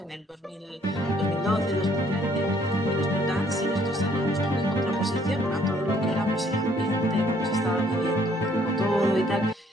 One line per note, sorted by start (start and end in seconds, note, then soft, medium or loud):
0.84 0.89 G2 soft
0.84 5.85 D3 soft
0.84 0.92 G3 medium
0.84 5.85 A#3 soft
0.84 0.89 D4 soft
0.84 5.85 G4 medium
0.84 5.84 A#4 soft
0.84 5.85 D5 soft
0.97 1.02 G2 soft
0.97 1.02 C4 soft
0.97 1.04 D4 soft
1.08 1.14 G2 soft
1.08 1.17 A#3 soft
1.08 1.15 D4 soft
1.08 2.56 G4 soft
1.08 2.56 G5 soft
1.21 1.27 G2 soft
1.21 1.29 G3 medium
1.21 1.27 D4 soft
1.47 1.52 G2 soft
1.47 1.54 G3 medium
1.47 1.53 D4 soft
1.59 1.65 G2 soft
1.59 1.65 C4 soft
1.59 1.67 D4 soft
1.72 1.77 G2 soft
1.72 1.80 D4 soft
1.72 1.78 D4 soft
1.84 1.90 G2 soft
1.84 1.92 G3 medium
1.84 1.90 D4 soft
1.97 2.02 G2 soft
1.97 2.03 C4 soft
1.97 2.05 D4 soft
2.10 2.15 G2 soft
2.10 2.18 G3 medium
2.10 2.15 D4 soft
2.22 2.28 G2 soft
2.22 2.30 A#3 soft
2.22 2.28 C4 soft
2.35 2.41 G2 soft
2.35 2.43 A#3 soft
2.35 2.41 D4 soft
2.35 3.83 D5 soft
2.48 2.53 G2 soft
2.48 2.56 G3 medium
2.48 2.53 D4 soft
2.60 2.66 G2 soft
2.60 2.66 C4 soft
2.60 2.68 G4 soft
2.73 2.78 G2 soft
2.73 2.81 G3 medium
2.73 2.79 D4 soft
2.85 2.91 G2 soft
2.85 2.93 A#3 soft
2.85 2.91 C4 soft
2.98 3.04 G2 soft
2.98 3.06 D4 soft
2.98 3.04 D4 soft
3.11 3.16 G2 soft
3.11 3.19 G3 medium
3.11 3.17 D4 soft
3.36 3.41 G2 soft
3.36 3.44 G3 medium
3.36 3.42 D4 soft
3.49 3.54 G2 soft
3.49 3.55 C4 soft
3.49 3.56 D4 soft
3.61 3.67 G2 soft
3.61 3.69 A#3 soft
3.61 3.68 D4 soft
3.74 3.79 G2 soft
3.74 3.82 G3 medium
3.74 3.80 D4 soft
3.99 4.04 G2 soft
3.99 4.07 G3 medium
3.99 4.05 D4 soft
4.12 4.17 G2 soft
4.12 4.18 C4 soft
4.12 4.20 D4 soft
4.24 4.29 G2 soft
4.24 4.32 D4 medium
4.24 4.30 D4 soft
4.37 4.42 G2 soft
4.37 4.45 G3 medium
4.37 4.43 D4 soft
4.49 4.55 G2 soft
4.49 4.55 C4 soft
4.49 4.58 D4 soft
4.62 4.67 G2 soft
4.62 4.70 G3 medium
4.62 4.68 D4 soft
4.75 4.80 G2 soft
4.75 4.82 A#3 soft
4.75 4.81 C4 soft
4.87 4.93 G2 soft
4.87 4.95 A#3 soft
4.87 4.93 D4 soft
5.00 5.05 G2 soft
5.00 5.08 G3 medium
5.00 5.05 D4 soft
5.12 5.18 G2 soft
5.12 5.19 C4 soft
5.12 5.20 G4 soft
5.25 5.31 G2 soft
5.25 5.33 G3 medium
5.25 5.31 D4 soft
5.38 5.43 G2 soft
5.38 5.46 A#3 soft
5.38 5.44 C4 soft
5.51 5.56 G2 soft
5.51 5.58 D4 soft
5.51 5.56 D4 soft
5.63 5.69 G2 soft
5.63 5.71 G3 medium
5.63 5.69 D4 soft
5.88 5.94 A2 soft
5.88 9.53 E3 medium
5.88 5.96 A3 medium
5.88 5.94 C4 soft
5.88 9.53 C4 medium
5.88 9.53 A4 soft
5.88 9.53 C5 medium
5.88 7.36 E5 soft
5.88 9.53 A5 medium
6.01 6.06 A2 soft
6.01 6.06 A#3 soft
6.01 6.09 E4 soft
6.13 6.19 A2 soft
6.13 6.21 C4 soft
6.13 6.19 C4 soft
6.26 6.32 A2 soft
6.26 6.34 A3 medium
6.26 6.32 C4 soft
6.51 6.57 A2 soft
6.51 6.59 A3 medium
6.51 6.57 C4 soft
6.64 6.70 A2 soft
6.64 6.70 A#3 soft
6.64 6.71 E4 soft
6.77 6.82 A2 soft
6.77 6.82 C4 soft
6.77 6.84 E4 medium
6.89 6.95 A2 soft
6.89 6.97 A3 medium
6.89 6.95 C4 soft
7.02 7.07 A2 soft
7.02 7.08 A#3 soft
7.02 7.09 E4 soft
7.14 7.20 A2 medium
7.14 7.22 A3 medium
7.14 7.20 C4 medium
7.27 7.32 A2 soft
7.27 7.32 A#3 soft
7.27 7.35 C4 soft
7.40 7.45 A2 soft
7.40 7.45 C4 soft
7.40 7.47 C4 soft
7.52 7.57 A2 soft
7.52 7.60 A3 medium
7.52 7.58 C4 soft
7.65 7.70 A2 soft
7.65 7.70 A#3 soft
7.65 7.73 A4 soft
7.78 7.83 A2 soft
7.78 7.85 A3 medium
7.78 7.83 C4 soft
7.90 7.95 A2 soft
7.90 7.96 A#3 soft
7.90 7.98 C4 soft
8.03 8.08 A2 soft
8.03 8.09 C4 soft
8.03 8.10 E4 soft
8.15 8.21 A2 medium
8.15 8.23 A3 medium
8.15 8.21 C4 soft
8.41 8.46 A2 medium
8.41 8.48 A3 medium
8.41 8.46 C4 soft
8.53 8.58 A2 soft
8.53 8.59 A#3 soft
8.53 8.61 E4 soft
8.66 8.71 A2 soft
8.66 8.73 C4 soft
8.66 8.72 C4 soft
8.78 8.84 A2 medium
8.78 8.86 A3 medium
8.78 8.85 C4 medium
8.91 9.53 C5 soft
9.04 9.09 A2 medium
9.04 9.11 A3 medium
9.04 9.09 C4 medium
9.16 9.22 A2 soft
9.16 9.23 A#3 soft
9.16 9.24 E4 soft
9.29 9.34 A2 soft
9.29 9.35 C4 soft
9.29 9.36 E4 soft
9.41 9.46 A2 medium
9.41 9.49 A3 medium
9.41 9.47 C4 soft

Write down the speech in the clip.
en el 2000, 2012, 2013, y nos preguntaban si nosotros salíamos un poco en contraposición a todo lo que era pues, el ambiente, cómo se estaba viviendo un poco todo y tal.